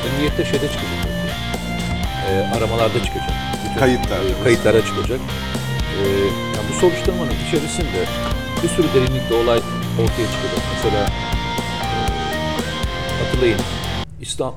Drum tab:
CC |----------------|----------------|----------------|----------------|
RD |----------------|----------------|----------------|----------------|
HH |o-o-o-o-o-o-o---|o-o-o-o-o-o-o-o-|o-o-o-o-o-o-o-o-|o-o-o-o-o-o-o-o-|
SD |----o-------o-o-|----o-------o---|----o-------o---|----o-------o--o|
FT |---------------o|----------------|----------------|----------------|
BD |--o-----o-------|o-------o-o-----|o-o-----o-----o-|--------o-o---o-|

CC |----------------|x---------------|----------------|
RD |----------------|--x-x-x-x-x-x-x-|x-x-x-x-x-x-x-x-|
HH |o-o-o-o-o-o-o-o-|----------------|----------------|
SD |----o-------o---|----o-------o---|----o-------o---|
FT |----------------|----------------|----------------|
BD |--o-----o-------|o-------o-o-----|o-----o---o-----|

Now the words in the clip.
emniyette şeyde çıkacak ortaya. E, aramalarda çıkacak. Bütün Kayıtlarda e, kayıtlara çıkacak. E, ya bu soruşturmanın içerisinde bir sürü derinlikli olay ortaya çıkacak. Mesela e, hatırlayın İstanbul,